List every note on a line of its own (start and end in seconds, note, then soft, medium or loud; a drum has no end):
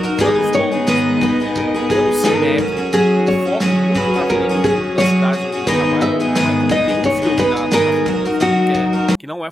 0.00 0.17 F#2 medium
0.00 0.17 A#2 medium
0.00 0.17 F#3 medium
0.00 2.55 D#4 medium
0.00 0.22 A#4 medium
0.00 0.19 A#4 medium
0.00 0.17 A#5 loud
0.00 shaker soft
0.04 0.19 D#4 soft
0.04 0.20 F#4 medium
0.19 2.56 G#2 medium
0.19 0.72 G#2 medium
0.19 0.72 D#3 medium
0.19 2.56 G#3 medium
0.19 0.73 G#3 medium
0.19 2.56 B3 medium
0.19 0.72 B3 medium
0.19 0.71 D#4 medium
0.19 0.70 G#4 medium
0.19 0.55 G#4 medium
0.19 2.56 D#5 medium
0.19 kick loud
0.19 shaker medium
0.53 1.22 C#5 loud
0.53 shaker medium
0.72 0.86 G#3 soft
0.72 0.86 B3 medium
0.72 0.87 D#4 soft
0.72 0.87 G#4 soft
0.87 1.21 G#2 medium
0.87 1.22 D#3 medium
0.87 1.20 G#3 medium
0.87 1.21 B3 medium
0.87 1.21 D#4 medium
0.87 1.22 G#4 medium
0.87 snare loud
0.87 shaker medium
1.21 1.40 G#3 medium
1.21 1.40 B3 medium
1.21 1.40 D#4 medium
1.21 1.39 G#4 medium
1.21 1.57 B4 medium
1.21 kick loud
1.21 shaker soft
1.40 1.75 G#3 soft
1.40 1.75 B3 medium
1.40 1.74 D#4 soft
1.40 1.73 G#4 medium
1.56 1.92 A#4 medium
1.56 kick medium
1.56 shaker medium
1.74 1.89 G#3 soft
1.74 1.89 B3 soft
1.74 1.90 D#4 soft
1.74 1.90 G#4 medium
1.90 2.23 G#3 medium
1.90 2.24 B3 medium
1.90 2.24 D#4 medium
1.90 2.26 G#4 medium
1.90 2.24 G#4 medium
1.90 kick loud
1.90 shaker medium
2.23 2.58 G#2 medium
2.23 2.58 D#3 medium
2.23 2.58 G#3 medium
2.23 2.59 B3 medium
2.23 2.59 D#4 medium
2.23 2.59 G#4 medium
2.23 2.96 A#4 medium
2.23 snare loud
2.23 shaker medium
2.58 5.64 F#2 medium
2.58 2.77 F#3 medium
2.58 5.64 F#3 medium
2.58 5.64 C#4 medium
2.58 2.78 C#4 medium
2.58 2.77 F#4 medium
2.58 8.03 G#4 medium
2.58 2.75 G#4 medium
2.58 5.64 C#5 medium
2.58 kick loud
2.58 shaker soft
2.77 2.92 C#4 soft
2.77 2.92 F#4 medium
2.77 2.92 G#4 medium
2.93 3.46 F#3 medium
2.93 3.46 C#4 medium
2.93 3.45 F#4 medium
2.93 3.29 G#4 loud
2.93 3.44 G#4 medium
2.93 shaker medium
3.27 3.92 C#5 loud
3.27 shaker medium
3.45 3.60 C#4 soft
3.45 3.60 F#4 soft
3.45 3.61 G#4 medium
3.60 3.93 F#3 medium
3.60 3.94 C#4 medium
3.60 3.95 F#4 medium
3.60 3.96 G#4 medium
3.60 snare loud
3.60 shaker medium
3.95 4.14 F#3 medium
3.95 4.14 C#4 medium
3.95 4.14 F#4 medium
3.95 4.13 G#4 medium
3.95 4.29 B4 medium
3.95 kick medium
3.95 shaker medium
4.14 4.49 C#4 soft
4.14 4.49 F#4 soft
4.14 4.48 G#4 medium
4.30 4.65 A#4 medium
4.30 kick medium
4.30 shaker medium
4.49 4.64 C#4 soft
4.49 4.65 F#4 medium
4.49 4.64 G#4 medium
4.64 4.98 F#3 medium
4.64 4.99 C#4 medium
4.64 4.99 F#4 medium
4.64 4.74 G#4 medium
4.64 4.99 G#4 medium
4.64 kick loud
4.64 shaker medium
4.98 5.32 F#3 medium
4.98 5.33 C#4 medium
4.98 5.34 F#4 medium
4.98 5.34 G#4 medium
4.98 5.67 C#5 medium
4.98 snare loud
4.98 shaker medium
5.33 5.51 F#3 medium
5.33 5.52 C#4 medium
5.33 5.52 F#4 medium
5.33 5.51 G#4 medium
5.33 shaker soft
5.52 5.68 C#4 soft
5.52 5.68 F#4 medium
5.52 5.67 G#4 medium
5.67 6.20 G#2 medium
5.67 8.04 G#2 medium
5.67 6.20 D#3 medium
5.67 8.04 D#3 medium
5.67 6.20 G#3 medium
5.67 8.04 B3 medium
5.67 6.20 B3 medium
5.67 6.19 D#4 medium
5.67 6.19 G#4 medium
5.67 6.01 B4 loud
5.67 kick loud
5.67 shaker medium
6.01 6.66 E5 loud
6.01 shaker medium
6.20 6.35 G#3 soft
6.20 6.35 B3 soft
6.20 6.35 D#4 soft
6.20 6.35 G#4 soft
6.20 shaker soft
6.35 6.69 G#2 medium
6.35 6.70 D#3 medium
6.35 6.68 G#3 medium
6.35 6.69 B3 medium
6.35 6.70 G#4 medium
6.35 snare loud
6.35 shaker medium
6.69 6.88 G#3 medium
6.69 6.88 B3 medium
6.69 6.87 D#4 medium
6.69 6.87 G#4 medium
6.69 7.05 D#5 loud
6.69 kick loud
6.69 shaker medium
6.88 7.23 G#3 soft
6.88 7.22 B3 soft
6.88 7.22 D#4 medium
6.88 7.21 G#4 soft
6.88 snare soft
7.04 7.39 C#5 medium
7.04 kick medium
7.04 shaker medium
7.22 7.36 G#3 soft
7.22 7.37 B3 medium
7.22 7.38 D#4 medium
7.22 7.37 G#4 medium
7.37 7.72 G#3 medium
7.37 7.72 B3 medium
7.37 7.72 D#4 medium
7.37 7.73 G#4 medium
7.37 7.48 B4 loud
7.37 kick loud
7.37 shaker medium
7.57 shaker medium
7.71 8.06 G#2 medium
7.71 8.06 D#3 medium
7.71 8.05 G#3 medium
7.71 8.06 B3 medium
7.71 8.06 D#4 medium
7.71 8.07 G#4 medium
7.71 8.42 A#4 loud
7.71 snare loud
7.71 shaker medium
8.06 9.15 F#2 medium
8.06 8.25 F#3 medium
8.06 9.15 F#3 medium
8.06 9.15 A#3 medium
8.06 9.15 D#4 medium
8.06 8.25 D#4 medium
8.06 8.25 F#4 medium
8.06 9.15 A#4 medium
8.06 8.24 A#4 medium
8.06 kick loud
8.06 shaker soft
8.25 8.39 D#4 soft
8.25 8.40 F#4 medium
8.25 8.40 A#4 medium
8.25 shaker soft
8.40 8.93 F#3 medium
8.40 8.93 D#4 medium
8.40 8.93 F#4 medium
8.40 9.15 F#4 loud
8.40 8.92 A#4 medium
8.40 shaker medium
8.75 kick medium
8.75 shaker medium
8.93 9.07 D#4 soft
8.93 9.08 F#4 soft
8.93 9.08 A#4 medium
9.08 9.15 F#3 medium
9.08 9.15 D#4 medium
9.08 9.15 F#4 medium
9.08 9.15 A#4 medium
9.08 snare loud
9.08 shaker medium